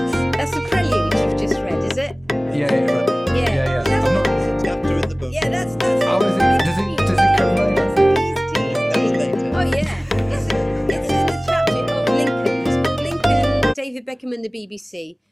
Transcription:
Already playing: F3 A#3 C4 F4 C5
0.13 F1 A#3 C4 F4 A#4, high bongo
0.33 A4, muted nylon-string guitar stroke, high bongo, claves
0.52 A#4, high bongo
0.72 G1 D#3 A3 C4 F4 C5, high bongo, low bongo
0.92 D#5
1.11 D3 F3 A#3 D4 G4 D5, high bongo, claves
1.31 high bongo
1.51 F3 A#3 D4 G4, high bongo, claves
1.70 F1 F3 A#3 D4 G4
1.90 muted nylon-string guitar stroke, high bongo
2.10 high bongo
2.29 A#1 D#3 A3 C4 F4, high bongo, low bongo, claves
2.49 high bongo
2.69 F3 A#3 C4 F4, high bongo
2.88 D5, high bongo, claves
3.07 F3 A#3 C4 F4 D#5, high bongo
3.27 F1 A#3 C4 F4 C#5, high bongo
3.46 D5, muted nylon-string guitar stroke, high bongo, claves
3.66 F4, high bongo
3.86 G1 D#3 A3 C4 F4 A4, high bongo, low bongo
4.05 C5
4.25 D3 F3 A#3 D4 G4 A#4, high bongo, claves
4.45 high bongo
4.64 F3 A#3 D4 G4, high bongo, claves
4.83 F1 F3 A#3 D4 G4
5.03 muted nylon-string guitar stroke, high bongo
5.23 high bongo
5.42 A#1 D#3 A3 C4 F4, high bongo, low bongo, claves
5.61 high bongo
5.80 F3 A#3 C4 F4 C5, high bongo
6.00 D5, high bongo, claves
6.20 F3 A#3 C4 F4 D#5, high bongo
6.39 F1 A#3 C4 F4 G5, high bongo
6.59 A5, muted nylon-string guitar stroke, high bongo, claves
6.79 C5, high bongo
6.98 G1 D#3 A3 C4 F4 D#5, high bongo, low bongo
7.18 G5
7.38 D3 F3 A#3 D4 G4 F5, high bongo, claves
7.57 D5, high bongo
7.76 F3 A#3 D4 G4 A#4, high bongo, claves
7.96 F1 F3 A#3 D4 G4
8.16 A4, muted nylon-string guitar stroke, high bongo
8.36 A#4, high bongo
8.55 A#1 D#3 A3 C4 F4 C5, high bongo, low bongo, claves
8.75 D5, high bongo
8.94 F3 A#3 C4 F4 D#5, high bongo
9.14 high bongo, claves
9.33 F3 A#3 C4 F4, high bongo
9.52 F1 A#3 C4 F4, high bongo
9.72 muted nylon-string guitar stroke, high bongo, claves
9.92 high bongo
10.11 G1 D#3 A3 C4 F4, high bongo, low bongo
10.50 D3 F3 A#3 D4 G4, high bongo, claves
10.70 high bongo
10.89 F3 A#3 D4 G4, high bongo, claves
11.09 F1 F3 A#3 D4 G4 G5
11.28 F5, muted nylon-string guitar stroke, high bongo
11.48 E5, high bongo
11.67 A#1 D#3 A3 C4 F4 D#5, high bongo, low bongo, claves
11.87 D5, high bongo
12.07 F3 A#3 C4 F4 C5, high bongo
12.27 F4, high bongo, claves
12.46 F3 A#3 C4 F4 A#4, high bongo
12.65 F1 A#3 C4 F4 D5, high bongo
12.85 D#5, muted nylon-string guitar stroke, high bongo, claves
12.98 D5
13.05 high bongo
13.11 D#5
13.24 G1 D#3 A3 C4 F4 F5, high bongo, low bongo
13.43 D5
13.63 D3 F3 A#3 D4 G4 C5, high bongo, claves

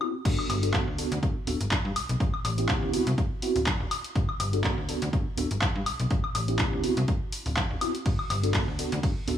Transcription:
0.01 B3 C4 E4 F#4, high woodblock
0.25 G1 B3 D4 F#4 A4, kick, closed hi-hat, crash
0.39 high woodblock
0.50 G1, open hi-hat, high woodblock
0.62 B3 D4 F#4 A4, closed hi-hat
0.74 B3 D4 F#4 A4, kick, clap, closed hi-hat
0.88 D2
0.98 D2 B3 D4 F#4 A4, open hi-hat
1.12 D2, closed hi-hat
1.23 B3 D4 F#4 A4, kick, closed hi-hat
1.47 D1 B3 D4 F#4 A4, open hi-hat
1.61 G1, closed hi-hat
1.71 kick, clap, closed hi-hat
1.85 G2
1.96 B1, open hi-hat, high woodblock
2.09 B1, closed hi-hat
2.20 A1, kick, closed hi-hat
2.34 high woodblock
2.45 A1, open hi-hat, high woodblock
2.58 B3 C#4 E4 G4, closed hi-hat
2.69 B3 C#4 E4 G4, kick, clap, closed hi-hat
2.83 D2
2.93 C2 B3 C4 E4 F#4, open hi-hat
3.07 C2, closed hi-hat
3.18 kick, closed hi-hat
3.42 B3 C4 E4 F#4, open hi-hat
3.56 D1, open hi-hat
3.66 kick, clap, closed hi-hat
3.80 D1
3.91 open hi-hat, high woodblock
4.04 closed hi-hat
4.16 G1, kick, closed hi-hat
4.29 high woodblock
4.40 G1, open hi-hat, high woodblock
4.53 B3 D4 F#4 A4, closed hi-hat
4.64 B3 F#4, kick, clap, closed hi-hat
4.78 D2
4.88 D2 B3 D4 F#4 A4, open hi-hat
5.02 D2, closed hi-hat
5.13 B3 D4 F#4 A4, kick, closed hi-hat
5.37 D1 B3 D4 F#4 A4, open hi-hat
5.51 G1, closed hi-hat
5.62 kick, clap, closed hi-hat
5.75 G2
5.86 B1, open hi-hat, high woodblock
6.00 B1, closed hi-hat
6.11 A1, kick, closed hi-hat
6.24 high woodblock
6.35 A1, open hi-hat, high woodblock
6.48 B3 C#4 E4 G4, closed hi-hat
6.59 B3 C#4 E4 G4, kick, clap, closed hi-hat
6.73 D2
6.84 C2 B3 C4 E4 F#4, open hi-hat
6.97 C2, closed hi-hat
7.08 kick, closed hi-hat
7.32 open hi-hat
7.46 D1, open hi-hat
7.57 kick, clap, closed hi-hat
7.70 D1
7.81 B3 C4 E4 F#4, open hi-hat, high woodblock
7.95 closed hi-hat
8.06 G1, kick, closed hi-hat, ride
8.19 high woodblock
8.30 G1, open hi-hat, high woodblock
8.43 B3 D4 F#4 A4, closed hi-hat
8.54 B3 A4, kick, clap, closed hi-hat, ride
8.68 D2
8.79 D2 B3 D4 F#4 A4, open hi-hat
8.92 D2, closed hi-hat
9.03 B3 D4 F#4 A4, kick, closed hi-hat, ride
9.27 D1 B3 D4 F#4 A4, open hi-hat

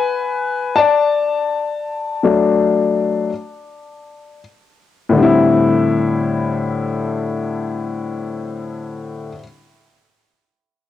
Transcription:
Already playing: B4 G#5
0.76 D5 A5
2.23 F#3 A3 D4
5.10 A2 D3
5.16 G3 C4
5.23 E4

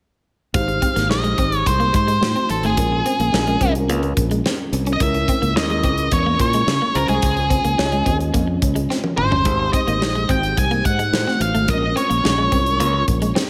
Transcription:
0.54 G#1 G#3 D#4 G4 C5 F5, kick, closed hi-hat
0.68 muted clean electric guitar stroke, closed hi-hat
0.82 C4, kick, closed hi-hat
0.96 G#1 A#3, snare, closed hi-hat
1.10 A#1 G#3 D#4 G4 C5 D#5, muted clean electric guitar stroke, snare
1.24 G#3, closed hi-hat
1.38 G#1 C4, kick, closed hi-hat
1.52 C#5, closed hi-hat
1.66 C2 C5, kick, closed hi-hat
1.80 A#3, closed hi-hat
1.93 G#2 C5, muted clean electric guitar stroke, kick, closed hi-hat
2.08 G#3, closed hi-hat
2.21 A2 A3 D#4 F#4 C5, snare
2.36 C4, closed hi-hat
2.50 A1 A4, muted clean electric guitar stroke, closed hi-hat
2.63 G#1 A3 G#4, closed hi-hat
2.77 A#1 G#3 C#4 F4 A#4, kick, closed hi-hat
2.92 muted clean electric guitar stroke
3.06 C4, closed hi-hat
3.19 A#1 A#3, closed hi-hat
3.32 A#1 G#3 C4 F4 A#4, muted clean electric guitar stroke, snare
3.39 C#4
3.47 G#3, closed hi-hat
3.61 C2 C4, kick, closed hi-hat
3.75 closed hi-hat
3.89 C#2 A#3, closed hi-hat
4.03 muted clean electric guitar stroke, closed hi-hat
4.17 A#1, kick, closed hi-hat
4.31 G#3, closed hi-hat
4.46 C4, snare
4.72 C2, muted clean electric guitar stroke, closed hi-hat
4.86 C#4, closed hi-hat
4.93 D#5
5.00 C#2 G#3 C#4 E4 A#4 E5, kick, closed hi-hat
5.14 muted clean electric guitar stroke, closed hi-hat
5.28 C4, kick, closed hi-hat
5.42 C#2 A#3, closed hi-hat
5.56 D#2 G#3 C#4 E4 A#4 D#5, muted clean electric guitar stroke, snare
5.70 G#3, closed hi-hat
5.83 C#2 C4, kick, closed hi-hat
5.98 closed hi-hat
6.11 E2 C#5, kick, closed hi-hat
6.26 A#3
6.39 A#2 C#5, muted clean electric guitar stroke, kick, closed hi-hat
6.53 G#3, closed hi-hat
6.67 C#3, snare
6.82 A#3
6.94 C#2 G#3 C#4 F4 A#4 C5, muted clean electric guitar stroke, closed hi-hat
7.08 C2 G#3 G#4, closed hi-hat
7.22 C#2, kick, closed hi-hat
7.37 muted clean electric guitar stroke, closed hi-hat
7.50 C4, kick, closed hi-hat
7.65 C#2 A#3, closed hi-hat
7.78 C#2 G#3 C#4 F4 C#5, muted clean electric guitar stroke, snare
7.86 D#5
7.92 G#3, closed hi-hat
8.06 D#2 C4, kick, closed hi-hat
8.20 closed hi-hat
8.34 F2 A#3, kick, closed hi-hat
8.47 muted clean electric guitar stroke
8.62 C#2, kick, closed hi-hat
8.75 G#3, closed hi-hat
8.90 C4, snare
9.04 high tom
9.17 G1 C5, muted clean electric guitar stroke, mid tom
9.32 C#4, floor tom
9.44 G#1 G#3 D#4 G4 C5, kick, closed hi-hat
9.59 muted clean electric guitar stroke
9.73 C4 D#5, kick, closed hi-hat
9.87 G#1 A#3, closed hi-hat
10.01 A#1 G#3 D#4 G4 C5, muted clean electric guitar stroke, snare
10.15 G#3, closed hi-hat
10.29 G#1 C4 G5, kick, closed hi-hat
10.43 closed hi-hat
10.57 C2 G#5, kick, closed hi-hat
10.71 A#3, closed hi-hat
10.85 G#2 F#5, muted clean electric guitar stroke, kick, closed hi-hat
10.99 G#3, closed hi-hat
11.12 A2 A3 D#4 F#4 C5, snare
11.27 C4, snare
11.40 A1 F5, muted clean electric guitar stroke, closed hi-hat
11.54 G#1 A3, closed hi-hat
11.68 A#1 G#3 C#4 F4 A#4 D#5, kick, closed hi-hat
11.82 muted clean electric guitar stroke
11.96 C4 C#5, closed hi-hat
12.10 A#1 A#3, closed hi-hat
12.23 A#1 G#3 C#4 F4 C#5, muted clean electric guitar stroke, snare
12.38 G#3
12.52 C2 C4, kick, closed hi-hat
12.66 closed hi-hat
12.80 C#2 A#3, closed hi-hat
12.94 muted clean electric guitar stroke
13.08 A#1, kick, closed hi-hat
13.22 G#3, closed hi-hat
13.35 C4, snare

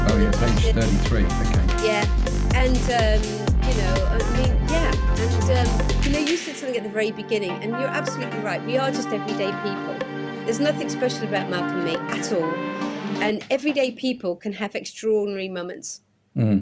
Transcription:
Already playing: C3 G3 A3 F4 A4 G5
0.00 F4
0.09 D#1, kick, snare, open hi-hat, shaker
0.33 F1 A4, cross-stick, open hi-hat, shaker
0.47 F1 G3 A3 C4 F4, closed hi-hat
0.57 G3 A3 C4 A4, kick, shaker
0.81 F1, open hi-hat, shaker
1.06 kick, snare, shaker
1.20 F1 G3 A3 C4 F4
1.30 F1 G4, open hi-hat, shaker
1.44 G4, closed hi-hat
1.54 G3 A3 C4 F4, kick, shaker
1.68 F4, snare
1.78 open hi-hat, shaker
1.93 open hi-hat
2.02 kick, snare, shaker
2.16 F1, snare
2.27 G1, cross-stick, open hi-hat, shaker
2.50 F1 G4, kick, shaker
2.66 closed hi-hat
2.75 snare, open hi-hat, shaker
2.90 closed hi-hat
2.99 kick, snare, shaker
3.04 A5
3.14 F1, snare
3.23 snare, open hi-hat, shaker
3.47 F1, kick, shaker
3.62 G3 A3 C4 F4, snare
3.71 snare, open hi-hat, shaker
3.86 F4, snare
3.96 D#1, kick, snare, open hi-hat, shaker
4.20 F1 A4, cross-stick, open hi-hat, shaker
4.34 F1 G3 A3 C4 F4, snare
4.44 G3 A3 C4 A4, kick, shaker
4.68 F1 C5, open hi-hat, shaker
4.92 kick, snare, shaker
5.07 F1 G3 A3 C4 F4
5.16 F2, open hi-hat, shaker
5.31 closed hi-hat
5.41 F2 G3 A3 C4 F4, shaker
5.55 snare
5.65 G1 G3 A3 C4 F4, open hi-hat, shaker
5.80 cross-stick, open hi-hat
5.89 F1, snare, shaker
6.04 clap
6.13 G3 A3 C4 F4, open hi-hat, shaker
6.28 clap
6.38 D3 G3 A#3 D4 G4
6.51 closed hi-hat
6.61 A#4, snare
6.76 closed hi-hat
7.01 snare
7.10 snare
7.34 G5, shaker
7.49 G3 A#3 D4 G4, snare
7.73 F4
8.07 A#4, cross-stick
8.22 G3 A#3 D4 G4
8.31 G3 A#3 D4 A#4
8.94 G3 A#3 D4 G4
9.04 G4
9.18 G4, closed hi-hat
9.28 G3 A#3 D4 G4
9.42 F4
9.91 snare
10.01 cross-stick
10.25 riser
10.39 closed hi-hat
10.49 snare
10.64 closed hi-hat
10.73 shaker
10.88 snare
10.98 snare, shaker
11.21 shaker
11.36 G3 A#3 D4 G4 A5, snare
11.45 shaker
11.60 F4
11.70 shaker
11.94 A#4, cross-stick
12.09 G3 A#3 D4 G4, closed hi-hat
12.18 G3 A#3 D4 A#4
12.42 C5, shaker
12.67 shaker
12.81 G3 A#3 D4 G4
13.05 closed hi-hat
13.15 G3 A#3 D4 G4

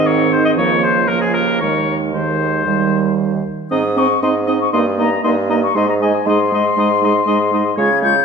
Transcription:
Already playing: G#2 D#3 C4
0.05 A#4 C#5
0.30 G#4 C5
0.43 C5 D#5
0.57 C#2 F3 A#3 A#4 C#5
0.83 G#4 C5
1.08 F3 A#3 F4 A#4
1.21 F4 G#4
1.34 G4 A#4
1.60 D#2 D#3 G#3 A#4 C#5
2.14 D#3 G#3 G#4 C5
2.66 D#2 D#3 G3
3.71 G#2 C4 D#4 D#5 D#6
3.97 C4 D#4 D#5 C#6
4.23 G#2 C4 D#4 D#5 C6
4.47 C4 D#4 D#5 D#6
4.61 C#6
4.72 G2 A#3 D#4 D#5 C6
4.98 A#3 D#4 D#5 A#5
5.24 G2 A#3 D#4 D#5 C6
5.50 A#3 D#4 D#5 A#5
5.63 C#6
5.75 G#2 G#3 D#4 D#5 C6
5.89 A#5
6.00 G#3 D#4 D#5 G#5
6.26 G#2 G#3 D#4 D#5 C6
6.52 G#3 D#4 D#5
6.77 G#2 G#3 D#4 D#5
7.02 G#3 D#4 D#5
7.26 G#2 G#3 D#4 D#5
7.51 G#3 D#4 D#5
7.77 C#3 G#3 F4 C#5 G#6
8.02 G#3 F4 C#5 G6

